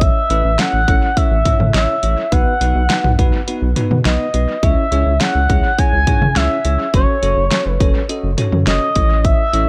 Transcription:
Already playing: analog synth bass A1, tine electric piano C#4 E4 A4 C#5
0.01 analog synth lead E5, kick, closed hi-hat
0.30 analog synth bass A1, tine electric piano C#4 E4 A4 B4, closed hi-hat
0.44 analog synth bass A1
0.59 tine electric piano C#4 E4 A4 C#5, analog synth lead F#5, snare, closed hi-hat
0.73 analog synth bass A1
0.88 analog synth bass A1, tine electric piano C#4 E4 A4 C#5, kick, closed hi-hat
1.17 tine electric piano C#4 E4 A4 C#5, analog synth lead E5, kick, closed hi-hat
1.31 analog synth bass A1
1.45 tine electric piano C#4 E4 A4 C#5, kick, closed hi-hat, mid tom
1.60 analog synth bass A2, mid tom
1.74 analog synth bass A1, tine electric piano C#4 E4 A4 C#5, analog synth lead E5, snare, closed hi-hat
2.03 analog synth bass A1, tine electric piano C#4 E4 A4 C#5, closed hi-hat
2.32 analog synth bass B1, tine electric piano B3 D#4 F#4 B4, analog synth lead F#5, kick, closed hi-hat
2.61 analog synth bass B1, tine electric piano B3 D#4 F#4 B4, closed hi-hat
2.75 analog synth bass B1
2.90 tine electric piano B3 D#4 F#4 B4, snare, closed hi-hat
3.04 analog synth bass B1, mid tom
3.19 analog synth bass B1, tine electric piano B3 D#4 F#4 B4, kick, closed hi-hat
3.48 tine electric piano B3 D#4 F#4 B4, closed hi-hat
3.62 analog synth bass B1
3.76 tine electric piano B3 D#4 F#4 B4, closed hi-hat, mid tom
3.91 analog synth bass B2, mid tom
4.05 analog synth bass B1, tine electric piano B3 D#4 F#4 B4, analog synth lead D#5, snare, closed hi-hat
4.34 analog synth bass B1, tine electric piano B3 D#4 F#4 B4, closed hi-hat
4.63 analog synth bass C#2, tine electric piano C#4 E4 G#4 C#5, analog synth lead E5, kick, closed hi-hat
4.92 analog synth bass C#2, tine electric piano C#4 E4 G#4 C#5, closed hi-hat
5.06 analog synth bass C#2
5.20 tine electric piano C#4 E4 G#4 C#5, analog synth lead F#5, snare, closed hi-hat
5.35 analog synth bass C#2
5.49 analog synth bass C#2, tine electric piano C#4 E4 G#4 C#5, kick, closed hi-hat
5.78 tine electric piano C#4 E4 G#4 C#5, analog synth lead G#5, kick, closed hi-hat
5.93 analog synth bass C#2
6.07 tine electric piano C#4 E4 G#4 C#5, kick, closed hi-hat, mid tom
6.22 analog synth bass C#3, mid tom
6.36 analog synth bass C#2, tine electric piano C#4 E4 G#4 C#5, analog synth lead E5, snare, closed hi-hat
6.65 analog synth bass C#2, tine electric piano C#4 E4 G#4 C#5, closed hi-hat
6.94 analog synth bass F#1, tine electric piano C#4 F#4 A4 C#5, analog synth lead C#5, kick, closed hi-hat
7.23 analog synth bass F#1, tine electric piano C#4 F#4 A4 C#5, closed hi-hat
7.37 analog synth bass F#1
7.51 tine electric piano C#4 F#4 A4 C#5, snare, closed hi-hat
7.66 analog synth bass F#1
7.71 analog synth lead B4
7.80 analog synth bass F#1, tine electric piano C#4 F#4 A4 C#5, kick, closed hi-hat
8.09 tine electric piano C#4 F#4 A4 D#5, closed hi-hat
8.24 analog synth bass F#1
8.38 tine electric piano C#4 F#4 A4 C#5, closed hi-hat, mid tom
8.52 analog synth bass F#2, mid tom
8.67 analog synth bass F#1, tine electric piano C#4 F#4 A4 C#5, analog synth lead D#5, snare, closed hi-hat
8.95 analog synth bass A1, tine electric piano C#4 E4 A4 C#5, kick, closed hi-hat
9.24 analog synth lead E5, kick, closed hi-hat
9.53 analog synth bass A1, tine electric piano C#4 E4 A4 C#5, closed hi-hat

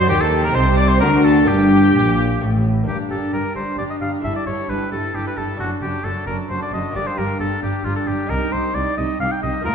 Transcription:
0.07 double bass section D#2, cello section D#3, lute D#3 A#3 G4, oboe G4, viola section G4, violin section G4 G5
0.21 oboe A4, violin section A4 A5
0.44 oboe A#4, violin section A#4 A#5
0.52 double bass section C2, cello section C3, lute C3 C4 D#4, oboe C5, violin section C5 C6
0.77 oboe D5, violin section D5 D6
0.89 oboe C5, violin section C5 C6
0.98 double bass section D2, cello section D3, lute D3 C4 D4, viola section F#4, oboe A#4, violin section A#4 A#5
1.23 oboe A4, violin section A4 A5
1.45 double bass section G1, cello section G2, lute G2 A#3 D4, violin section G4 G5, viola section G4, oboe G4
1.94 double bass section A#1, cello section A#2, lute A#2
2.41 double bass section A1, cello section A2, lute A2
2.83 lute A#3 D4 G4, viola section D4, oboe G4
2.87 double bass section G1, cello section G2, lute G2, violin section G4 A#5
3.10 double bass section G1, lute G2, cello section G2, viola section D4, violin section G4 A#5, oboe A4
3.33 double bass section G1, lute G2, cello section G2, viola section D4, violin section G4 A#5, oboe A#4
3.55 double bass section G1, lute G2, cello section G2, viola section D4, violin section G4 A#5, oboe C5
3.78 double bass section G1, cello section G2, lute G2, viola section D4, violin section G4 A#5, oboe D5
3.90 oboe D#5
4.01 double bass section G1, cello section G2, lute G2, viola section D4, violin section G4 A#5, oboe F5
4.20 lute A3 E4 A4
4.24 double bass section G1, cello section G2, lute G2, viola section E4, violin section A4 A5, oboe E5
4.36 oboe D5
4.46 double bass section G1, lute G2, cello section G2, viola section E4, violin section A4 A5, oboe C#5
4.69 double bass section G1, cello section G2, lute G2, viola section E4, violin section A4 A5, oboe B4
4.92 double bass section G1, cello section G2, lute G2, viola section E4, oboe A4, violin section A4 A5
5.14 double bass section G1, lute G2, cello section G2, viola section E4, oboe G4, violin section A4 A5
5.27 oboe B4
5.37 double bass section G1, lute G2, cello section G2, viola section E4, oboe A4, violin section A4 A5
5.55 lute A3 D4 A4
5.60 double bass section F#1, lute F#2, cello section F#2, viola section D4, oboe F#4, violin section A4 A5
5.82 double bass section F#1, lute F#2, cello section F#2, viola section D4, oboe G4, violin section A4 A5
6.04 double bass section F#1, lute F#2, cello section F#2, viola section D4, oboe A4, violin section A4 A5
6.27 double bass section F#1, cello section F#2, lute F#2, viola section D4, violin section A4 A5, oboe A#4
6.50 double bass section F#1, lute F#2, cello section F#2, viola section D4, violin section A4 A5, oboe C5
6.62 oboe D5
6.72 double bass section F#1, cello section F#2, lute F#2, viola section D4, violin section A4 A5, oboe D#5
6.91 lute A#3 D4 G4, violin section A#5
6.95 double bass section G1, cello section G2, lute G2, viola section D4, violin section G4, oboe D5
7.07 oboe C5
7.17 double bass section G1, cello section G2, lute G2, viola section D4, violin section G4 A#5, oboe A#4
7.40 double bass section G1, cello section G2, lute G2, viola section D4, violin section G4 A#5, oboe A4
7.62 double bass section G1, cello section G2, lute G2, viola section D4, violin section G4 A#5, oboe G4
7.84 double bass section G1, cello section G2, lute G2, viola section D4, oboe F4, violin section G4 A#5
7.96 oboe A4
8.07 double bass section G1, lute G2, cello section G2, viola section D4, violin section G4 A#5, oboe G4
8.27 cello section C2, double bass section C2, lute D#4 G4, viola section D#4, violin section G4 G5, oboe A#4
8.52 double bass section C2, cello section C2, viola section D#4, violin section G4 G5, oboe C5
8.75 cello section C2, double bass section C2, viola section D#4, violin section G4 G5, oboe D5
8.97 cello section C2, double bass section C2, viola section D#4, violin section G4 G5, oboe D#5
9.20 cello section C2, double bass section C2, viola section D#4, violin section G4 G5, oboe F5
9.31 oboe G5
9.42 double bass section C2, cello section C2, viola section D#4, violin section G4 G5, oboe D#5
9.61 cello section D2, double bass section D2, lute A#3 D4 F4, viola section A#3, violin section F4, oboe A#4
9.65 lute D2, violin section A#5

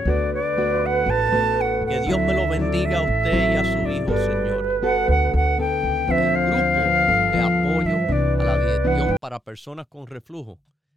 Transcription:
Already playing: flute C#5
0.05 upright bass D2, nylon-string guitar D3 A3 B3 F#4, alto flute B4
0.10 flute D5
0.34 flute D5
0.57 nylon-string guitar A3 B3 F#4
0.86 flute F#5
1.06 upright bass A1, nylon-string guitar A2, flute A5
1.32 upright bass A1, nylon-string guitar A3 B3 F#4
1.61 flute F#5
1.82 upright bass D2
1.86 flute F#5
2.06 upright bass D2, nylon-string guitar D3 F#3 C4 E4, alto flute A4
2.11 flute E5
2.58 nylon-string guitar F#3 C4 E4, flute D5
2.85 flute E5
3.07 upright bass A1, nylon-string guitar A2
3.32 upright bass A1, nylon-string guitar F#3 C4 E4
3.83 upright bass D2, flute D5
4.07 upright bass G1, nylon-string guitar G3 B3 F#4 A4, alto flute B4, flute D5
4.82 nylon-string guitar B3 F#4 A4, flute F#5
5.08 upright bass D2, nylon-string guitar D3, flute F#5
5.34 upright bass D2, flute F#5
5.58 nylon-string guitar B3 A4, flute G5
5.83 upright bass C#2
6.08 upright bass D2, nylon-string guitar D3 F3 C4, alto flute C5, flute E5
6.35 flute F5
6.84 nylon-string guitar F3 B3
7.08 upright bass G1, nylon-string guitar G2, alto flute A4
7.33 upright bass D2, nylon-string guitar F3 B3
7.84 upright bass G2, flute E5
8.01 alto flute C5
8.08 upright bass C2, nylon-string guitar C3 E3 B3 D4, alto flute B4
8.12 flute D5
8.38 flute D5
8.84 nylon-string guitar E3 B3 D4, flute F#5
9.08 upright bass G2, nylon-string guitar G2, flute G5

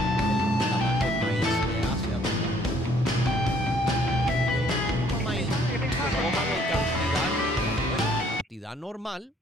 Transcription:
Already playing: overdriven electric guitar B2
0.00 fingered electric bass D#2, overdriven electric guitar F#3, lead electric guitar A5
0.18 fingered electric bass F#2, overdriven electric guitar B2 G#3, kick, open hi-hat
0.39 fingered electric bass F#2, overdriven electric guitar B2 G#3
0.60 fingered electric bass G#2, overdriven electric guitar B2 F#3, snare, open hi-hat
0.80 fingered electric bass B1, overdriven electric guitar B2 F#3, lead electric guitar G5
1.01 fingered electric bass A1, overdriven electric guitar A2 E3, lead electric guitar E5, kick, open hi-hat
1.20 fingered electric bass G2, overdriven electric guitar A2 E3, lead electric guitar B4
1.41 fingered electric bass E2, overdriven electric guitar A2 E3, snare, open hi-hat
1.45 lead electric guitar A4
1.62 overdriven electric guitar A2 E3, kick
1.83 fingered electric bass C#2, overdriven electric guitar A2 F#3, kick, open hi-hat
2.03 fingered electric bass C#2, overdriven electric guitar A2 F#3
2.23 fingered electric bass G1, overdriven electric guitar A2 E3, snare, open hi-hat
2.43 fingered electric bass G1, overdriven electric guitar A2 E3
2.65 fingered electric bass E1, overdriven electric guitar E2 B2, kick, open hi-hat
2.85 fingered electric bass E1, overdriven electric guitar E2 B2
3.05 fingered electric bass G#1, overdriven electric guitar E2 B2, snare, open hi-hat
3.26 fingered electric bass G#1, overdriven electric guitar E2 B2, lead electric guitar G5, kick
3.46 fingered electric bass B1, overdriven electric guitar E2 C#3, kick, open hi-hat
3.66 fingered electric bass B1, overdriven electric guitar E2 C#3
3.86 fingered electric bass C#2, overdriven electric guitar E2 B2, snare, open hi-hat
4.07 fingered electric bass C#2, overdriven electric guitar E2 B2, lead electric guitar G5
4.27 fingered electric bass D2, overdriven electric guitar E2 B2, lead electric guitar E5, kick, open hi-hat
4.47 fingered electric bass D2, overdriven electric guitar E2 B2, lead electric guitar B4
4.68 fingered electric bass B1, overdriven electric guitar E2 B2, lead electric guitar G#4, snare, open hi-hat
4.89 overdriven electric guitar E2 B2, kick
5.08 fingered electric bass G#1, overdriven electric guitar E2 C#3, kick, open hi-hat
5.28 fingered electric bass G#1, overdriven electric guitar E2 C#3
5.48 fingered electric bass D2, overdriven electric guitar E2 B2, snare, open hi-hat
5.69 fingered electric bass D2, overdriven electric guitar E2 B2
5.89 fingered electric bass E1, overdriven electric guitar E2, kick, crash
6.11 fingered electric bass G1, overdriven electric guitar G2, lead electric guitar D5, kick
6.15 lead electric guitar F#5
6.33 fingered electric bass E1, overdriven electric guitar E2, lead electric guitar D5, snare, open hi-hat
6.37 lead electric guitar F#5
6.56 lead electric guitar G#4 E5
6.74 fingered electric bass E1, overdriven electric guitar E2, lead electric guitar G#4 E5, kick, open hi-hat
6.85 snare
6.94 fingered electric bass E1, overdriven electric guitar E2, lead electric guitar E4 C#5
7.14 fingered electric bass D2, overdriven electric guitar D3, lead electric guitar E4 C#5, snare, open hi-hat
7.39 lead electric guitar G4
7.57 fingered electric bass A1, overdriven electric guitar A2, kick, open hi-hat
7.77 fingered electric bass C2, overdriven electric guitar C3, kick
7.98 fingered electric bass A1, overdriven electric guitar A2, lead electric guitar A5, snare, open hi-hat
8.20 lead electric guitar F#5

